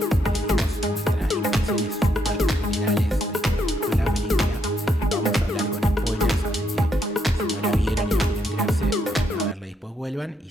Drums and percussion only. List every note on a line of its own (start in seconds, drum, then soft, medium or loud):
0.01 high tom medium
0.01 shaker medium
0.11 kick loud
0.11 shaker medium
0.25 kick medium
0.25 cross-stick medium
0.25 shaker soft
0.35 open hi-hat medium
0.49 open hi-hat soft
0.49 high tom medium
0.49 shaker medium
0.59 kick loud
0.59 clap loud
0.59 shaker medium
0.73 shaker soft
0.83 open hi-hat loud
0.97 shaker medium
1.07 kick loud
1.07 cross-stick medium
1.07 shaker medium
1.21 shaker soft
1.30 open hi-hat medium
1.30 high tom medium
1.44 cowbell medium
1.44 shaker medium
1.54 kick loud
1.54 clap medium
1.54 shaker medium
1.68 high tom medium
1.68 shaker soft
1.78 open hi-hat loud
1.92 shaker medium
2.02 kick loud
2.02 shaker medium
2.16 cross-stick medium
2.16 shaker soft
2.26 open hi-hat loud
2.40 open hi-hat soft
2.40 high tom medium
2.40 shaker medium
2.49 kick loud
2.49 clap medium
2.49 shaker medium
2.63 shaker soft
2.73 open hi-hat medium
2.88 shaker medium
2.97 kick loud
2.97 shaker medium
3.11 cowbell medium
3.11 shaker soft
3.21 open hi-hat medium
3.35 cross-stick medium
3.35 shaker medium
3.45 kick loud
3.45 clap medium
3.45 shaker medium
3.59 high tom medium
3.59 shaker soft
3.68 open hi-hat medium
3.83 high tom medium
3.83 shaker medium
3.92 kick loud
3.92 shaker medium
4.06 kick medium
4.06 cross-stick medium
4.06 shaker soft
4.16 open hi-hat medium
4.30 open hi-hat soft
4.30 high tom medium
4.30 shaker medium
4.40 kick loud
4.40 clap medium
4.40 shaker medium
4.54 shaker soft
4.64 open hi-hat medium
4.78 shaker medium
4.88 kick loud
4.88 cross-stick medium
4.88 shaker medium
5.02 shaker soft
5.11 open hi-hat medium
5.11 high tom medium
5.25 cowbell medium
5.25 shaker medium
5.35 kick loud
5.35 clap medium
5.35 shaker medium
5.49 high tom medium
5.49 shaker soft
5.59 open hi-hat loud
5.73 shaker medium
5.83 kick loud
5.83 shaker medium
5.97 cross-stick medium
5.97 shaker soft
6.07 open hi-hat medium
6.21 open hi-hat soft
6.21 high tom medium
6.21 shaker medium
6.30 kick loud
6.30 clap medium
6.30 shaker medium
6.45 shaker soft
6.54 open hi-hat medium
6.69 shaker medium
6.78 kick loud
6.78 shaker medium
6.92 cowbell medium
6.92 shaker soft
7.02 open hi-hat medium
7.16 cross-stick medium
7.16 shaker medium
7.26 kick loud
7.26 clap medium
7.26 shaker medium
7.40 high tom medium
7.40 shaker soft
7.49 open hi-hat medium
7.63 high tom medium
7.63 shaker medium
7.73 kick loud
7.73 shaker medium
7.87 kick medium
7.87 cross-stick medium
7.87 shaker soft
7.97 open hi-hat medium
8.11 open hi-hat soft
8.11 high tom medium
8.11 shaker medium
8.21 kick loud
8.21 clap medium
8.21 shaker medium
8.35 shaker soft
8.45 open hi-hat medium
8.59 shaker medium
8.68 kick loud
8.68 cross-stick medium
8.68 shaker medium
8.83 shaker soft
8.92 open hi-hat medium
8.92 high tom medium
9.06 cowbell medium
9.06 shaker medium
9.16 kick loud
9.16 clap medium
9.16 shaker medium
9.30 high tom medium
9.30 shaker soft
9.40 open hi-hat medium